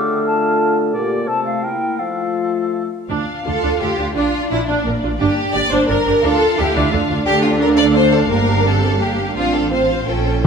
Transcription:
0.00 0.96 D3 medium
0.00 0.91 A3 medium
0.00 0.91 F4 medium
0.00 0.97 A4 medium
0.00 0.77 F5 medium
0.00 0.26 D6 medium
0.27 0.76 A5 medium
0.94 1.30 A#2 medium
0.94 1.26 A#3 medium
0.94 1.26 G4 medium
0.94 1.29 G4 soft
0.94 1.29 D5 medium
1.28 1.74 C3 soft
1.28 1.61 A3 soft
1.28 1.61 F4 soft
1.28 1.62 F4 soft
1.28 1.65 A4 soft
1.28 1.44 A5 medium
1.46 1.65 F5 medium
1.63 1.97 A#3 soft
1.63 2.01 E4 soft
1.63 1.98 E4 soft
1.63 2.00 A#4 soft
1.63 2.01 G5 medium
1.99 2.87 F3 soft
1.99 2.88 A3 soft
1.99 2.91 F4 soft
1.99 2.88 F4 soft
1.99 2.91 A4 soft
1.99 2.73 F5 medium
3.09 3.17 D2 medium
3.09 3.26 D4 medium
3.09 3.43 D4 medium
3.09 4.12 F5 medium
3.46 3.53 D2 medium
3.46 3.53 D4 soft
3.46 3.53 F4 soft
3.46 4.12 F4 medium
3.46 3.80 A4 medium
3.63 3.70 D2 medium
3.63 3.79 D4 medium
3.80 3.88 D2 soft
3.80 3.87 D4 medium
3.80 4.15 G4 medium
3.80 3.87 A4 soft
3.98 4.06 D2 medium
3.98 4.05 D4 soft
3.98 4.05 F4 medium
4.15 4.23 A#1 medium
4.15 4.85 D4 medium
4.15 4.32 D4 medium
4.15 4.49 F4 medium
4.15 6.19 D5 medium
4.50 4.57 A#1 medium
4.50 4.58 D4 soft
4.50 4.67 E4 medium
4.50 4.58 F4 medium
4.66 4.75 A#1 medium
4.66 5.01 D4 medium
4.66 4.84 D4 medium
4.85 4.92 A#1 soft
4.85 5.53 A#3 medium
4.85 4.92 D4 soft
4.85 4.92 A#4 medium
5.03 5.10 A#1 medium
5.03 5.10 D4 medium
5.03 5.10 F4 medium
5.20 5.26 G1 medium
5.20 5.36 D4 medium
5.20 5.52 G4 loud
5.53 5.62 G1 medium
5.53 5.88 A#3 medium
5.53 5.61 D4 medium
5.53 5.62 G4 medium
5.53 5.71 D5 loud
5.71 5.78 G1 medium
5.71 5.87 D4 medium
5.71 5.89 C5 loud
5.88 5.96 G1 medium
5.88 6.23 D4 medium
5.88 5.96 D4 medium
5.88 6.22 A#4 loud
5.88 5.96 A#4 medium
6.06 6.13 G1 medium
6.06 6.13 D4 medium
6.06 6.13 G4 medium
6.23 6.30 D2 medium
6.23 6.39 D4 medium
6.23 6.58 F4 medium
6.23 6.58 A4 loud
6.23 7.25 F5 medium
6.57 6.65 D2 medium
6.57 6.65 D4 medium
6.57 6.92 E4 medium
6.57 6.65 F4 medium
6.57 6.75 G4 loud
6.75 6.82 D2 medium
6.75 6.91 D4 medium
6.75 7.09 F4 medium
6.92 6.99 D2 medium
6.92 8.31 D4 medium
6.92 7.00 D4 medium
6.92 7.00 A4 medium
7.09 7.16 D2 medium
7.09 7.17 D4 medium
7.09 7.17 F4 medium
7.26 8.26 D2 medium
7.26 9.32 D4 medium
7.26 7.42 G4 loud
7.26 8.27 A4 medium
7.26 9.31 F5 medium
7.44 7.61 F4 loud
7.61 7.68 A#4 loud
7.77 7.84 D5 loud
7.95 8.12 C5 loud
8.12 8.30 A4 medium
8.30 9.35 G1 medium
8.30 8.65 A#3 medium
8.30 9.31 G4 medium
8.30 8.65 A#4 loud
8.65 9.00 C4 medium
8.65 9.00 A4 loud
9.00 9.35 A#3 medium
9.00 9.35 G4 medium
9.35 10.03 A1 medium
9.35 9.68 C4 medium
9.35 9.71 D4 medium
9.35 9.68 F4 medium
9.35 9.53 F4 loud
9.35 9.69 F5 medium
9.55 9.72 A4 medium
9.69 10.06 C4 medium
9.69 10.07 C4 medium
9.69 10.05 F4 medium
9.69 10.07 C5 medium
9.69 10.06 F5 medium
10.06 10.43 A#1 medium
10.06 10.43 C#4 medium
10.06 10.43 F4 medium
10.06 10.44 A4 medium
10.06 10.44 G5 medium
10.42 10.46 C2 medium
10.42 10.46 C4 medium
10.42 10.46 E4 medium

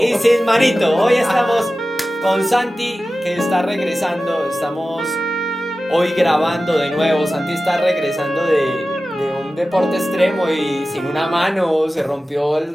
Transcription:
0.00 0.13 F#3 medium
0.00 0.13 A#3 medium
0.00 0.14 C#4 medium
0.00 0.14 D#4 medium
0.00 0.15 G#4 medium
0.11 0.20 C5 medium
0.19 0.58 C#5 medium
0.56 0.63 D#3 medium
0.56 3.33 G#3 medium
0.56 3.34 C#4 medium
0.56 3.34 D#4 medium
0.56 0.93 C5 loud
0.60 3.36 F3 medium
0.60 3.35 G#4 medium
0.91 1.00 D#5 medium
0.98 1.78 C#5 loud
1.79 2.47 A#4 loud
2.51 2.60 G4 medium
2.59 2.98 G#4 medium
2.99 3.35 C5 loud
3.36 6.13 F#3 medium
3.36 6.13 A#3 medium
3.36 6.14 C#4 medium
3.36 6.14 D#4 medium
3.36 3.54 C#5 loud
3.41 6.15 G#4 medium
3.78 4.20 C5 loud
4.18 4.71 C#5 loud
4.99 5.80 A#4 loud
5.78 6.51 C5 loud
6.17 6.97 F#3 medium
6.17 6.98 A#3 soft
6.17 6.97 C#4 soft
6.17 6.98 D#4 soft
6.17 6.99 G#4 medium
6.51 6.60 E5 medium
6.59 6.91 F5 loud
6.92 7.00 D5 medium
6.96 9.73 F3 medium
6.96 9.73 G#3 medium
6.96 9.74 C#4 medium
6.96 9.74 D#4 medium
6.96 7.33 D#5 loud
7.00 9.75 G#4 medium
7.32 7.40 E5 medium
7.39 7.80 F5 loud
7.79 8.18 D#5 loud
8.19 9.00 C#5 loud
8.99 9.51 G#4 loud
9.72 9.80 D#5 medium
9.76 11.44 F#3 medium
9.76 11.44 A#3 medium
9.76 9.84 C4 medium
9.76 11.44 D#4 medium
9.76 10.20 C#5 loud
9.80 11.44 G#4 medium
9.85 11.44 C#4 medium
10.19 10.58 A#4 loud
10.59 11.00 G#4 medium
10.99 11.40 F4 loud
11.39 11.44 D#4 loud

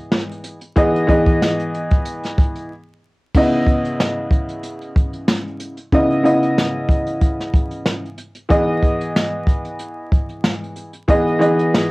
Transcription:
0.00 0.56 E3 medium
0.00 0.57 B3 medium
0.00 0.57 G#4 medium
0.00 0.57 D#5 loud
0.12 snare loud
0.31 closed hi-hat medium
0.44 closed hi-hat medium
0.61 closed hi-hat medium
0.76 1.05 E3 loud
0.76 1.06 B3 medium
0.76 1.07 G#4 medium
0.76 1.07 D#5 loud
0.76 kick loud
0.76 closed hi-hat loud
0.95 closed hi-hat soft
1.07 2.69 E3 loud
1.07 2.69 B3 medium
1.07 2.70 G#4 medium
1.07 2.70 D#5 loud
1.07 kick medium
1.07 closed hi-hat medium
1.26 kick loud
1.26 closed hi-hat medium
1.42 snare loud
1.59 closed hi-hat medium
1.74 closed hi-hat medium
1.91 kick loud
1.91 closed hi-hat medium
2.05 closed hi-hat loud
2.23 snare soft
2.23 closed hi-hat soft
2.38 kick loud
2.38 closed hi-hat medium
2.55 closed hi-hat soft
3.34 5.74 C#3 medium
3.34 5.74 B3 medium
3.34 5.74 E4 medium
3.34 5.75 D#5 medium
3.34 kick loud
3.34 crash medium
3.67 kick medium
3.67 closed hi-hat medium
3.85 closed hi-hat soft
4.00 snare loud
4.31 kick medium
4.31 closed hi-hat medium
4.49 closed hi-hat soft
4.63 closed hi-hat loud
4.81 closed hi-hat soft
4.96 kick loud
4.96 closed hi-hat medium
5.13 closed hi-hat soft
5.28 snare loud
5.47 closed hi-hat soft
5.60 closed hi-hat medium
5.77 closed hi-hat medium
5.92 6.21 C#3 medium
5.92 6.22 B3 medium
5.92 6.23 E4 medium
5.92 6.23 D#5 loud
5.92 kick loud
5.92 closed hi-hat medium
6.12 closed hi-hat soft
6.23 8.04 C#3 medium
6.23 8.04 B3 medium
6.23 8.04 E4 medium
6.23 8.05 D#5 loud
6.23 closed hi-hat medium
6.43 closed hi-hat soft
6.58 snare loud
6.89 kick medium
6.89 closed hi-hat medium
7.07 closed hi-hat soft
7.21 kick loud
7.21 closed hi-hat loud
7.41 snare soft
7.54 kick loud
7.54 closed hi-hat medium
7.71 closed hi-hat soft
7.86 snare loud
8.06 closed hi-hat soft
8.18 closed hi-hat medium
8.35 closed hi-hat medium
8.49 10.88 E3 medium
8.49 10.89 B3 medium
8.49 10.89 G#4 medium
8.49 10.90 D#5 loud
8.49 kick loud
8.49 closed hi-hat medium
8.83 kick medium
8.83 closed hi-hat medium
9.01 closed hi-hat medium
9.16 snare loud
9.47 kick medium
9.47 closed hi-hat medium
9.65 closed hi-hat soft
9.79 closed hi-hat loud
10.12 kick loud
10.12 closed hi-hat medium
10.29 closed hi-hat soft
10.44 snare loud
10.64 closed hi-hat soft
10.76 closed hi-hat medium
10.93 closed hi-hat medium
11.08 11.38 E3 medium
11.08 11.38 B3 medium
11.08 11.39 G#4 medium
11.08 11.39 D#5 loud
11.08 kick loud
11.08 closed hi-hat medium
11.28 closed hi-hat soft
11.39 11.90 E3 loud
11.39 11.90 B3 medium
11.39 11.90 G#4 medium
11.39 11.90 D#5 medium
11.39 closed hi-hat medium
11.59 closed hi-hat soft
11.74 snare loud

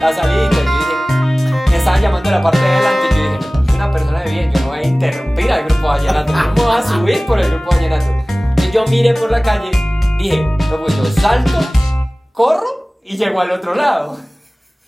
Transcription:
0.00 0.13 A#3 loud
0.00 0.24 D#4 medium
0.22 0.46 C2 medium
0.22 0.51 D4 medium
0.22 0.46 G4 medium
0.22 closed hi-hat medium
0.51 0.74 C2 loud
0.51 0.58 A#3 medium
0.51 0.75 F4 medium
0.51 snare loud
0.51 closed hi-hat medium
0.51 shaker soft
0.66 1.24 F4 loud
0.80 1.04 D#4 medium
0.80 snare soft
0.80 closed hi-hat medium
0.80 shaker medium
1.09 1.55 C3 medium
1.09 1.57 D#4 medium
1.09 closed hi-hat medium
1.09 shaker soft
1.23 1.54 D#4 medium
1.38 closed hi-hat medium
1.52 1.66 C4 medium
1.67 2.13 C2 medium
1.67 2.14 A#3 medium
1.67 2.20 D#4 medium
1.67 kick loud
1.67 closed hi-hat medium
1.67 shaker soft
1.96 kick medium
1.96 snare soft
1.96 closed hi-hat medium
1.96 shaker soft
2.24 2.47 G2 medium
2.24 2.48 G4 medium
2.24 snare soft
2.24 closed hi-hat medium
2.53 2.76 C3 loud
2.53 3.35 C4 loud
2.53 2.77 F4 medium
2.53 snare loud
2.53 closed hi-hat medium
2.53 shaker soft
2.82 3.06 D#4 medium
2.82 closed hi-hat medium
2.82 shaker medium
3.11 3.34 G2 medium
3.11 3.58 D#4 medium
3.11 kick loud
3.11 closed hi-hat medium
3.40 snare soft
3.53 3.65 C2 medium
3.53 floor tom medium
3.68 4.15 C2 medium
3.68 4.16 C4 medium
3.68 kick loud
3.68 closed hi-hat medium
3.68 shaker medium
3.97 closed hi-hat medium
4.25 4.37 G2 medium
4.25 4.50 A#3 medium
4.25 closed hi-hat medium
4.40 4.63 C2 medium
4.54 5.02 A#3 medium
4.54 snare loud
4.54 closed hi-hat medium
4.54 shaker soft
4.83 5.07 C3 medium
4.83 closed hi-hat medium
5.12 5.36 D4 medium
5.12 closed hi-hat medium
5.12 shaker soft
5.26 5.50 A#1 medium
5.41 5.65 C4 medium
5.41 closed hi-hat medium
5.69 6.16 G#1 medium
5.69 6.17 F4 medium
5.69 kick loud
5.69 closed hi-hat medium
5.69 shaker soft
5.99 closed hi-hat medium
6.26 6.39 D#2 medium
6.26 6.51 D#4 medium
6.26 closed hi-hat medium
6.41 6.65 G#1 medium
6.56 7.04 D#4 medium
6.56 snare loud
6.56 closed hi-hat medium
6.56 shaker soft
6.84 7.08 G#2 medium
6.84 closed hi-hat medium
6.84 shaker medium
7.13 7.37 G4 medium
7.13 snare soft
7.13 closed hi-hat medium
7.13 shaker soft
7.28 7.51 B1 medium
7.42 7.66 F4 medium
7.42 snare soft
7.42 closed hi-hat medium
7.71 8.18 C2 medium
7.71 8.19 C4 medium
7.71 kick loud
7.71 closed hi-hat medium
7.71 shaker soft
8.00 closed hi-hat medium
8.29 8.40 G2 medium
8.29 8.53 A#3 medium
8.29 closed hi-hat medium
8.43 8.66 C2 loud
8.58 9.05 A#3 medium
8.58 snare loud
8.58 closed hi-hat medium
8.58 shaker soft
8.86 9.10 C3 medium
8.86 closed hi-hat medium
8.86 shaker medium
9.15 9.39 D4 medium
9.15 closed hi-hat medium
9.15 shaker soft
9.30 9.53 A#1 medium
9.44 9.68 C4 medium
9.44 closed hi-hat medium
9.73 10.20 G#1 medium
9.73 10.21 F4 medium
9.73 kick loud
9.73 closed hi-hat medium
9.73 shaker medium
10.02 kick medium
10.02 closed hi-hat medium
10.30 10.42 D#2 medium
10.30 10.54 D#4 medium
10.30 closed hi-hat medium
10.44 10.68 G#1 medium
10.59 11.07 D#4 medium
10.59 snare medium
10.88 11.11 G#2 medium
10.88 snare medium
10.88 shaker medium
11.03 snare medium
11.17 11.41 G4 medium
11.17 kick loud
11.17 snare medium
11.31 11.54 B1 medium
11.46 11.69 F4 medium
11.46 snare medium
11.46 shaker soft
11.60 snare medium
11.74 12.01 C2 medium
11.74 12.01 C4 medium
11.74 kick loud
11.74 crash loud
11.74 shaker medium

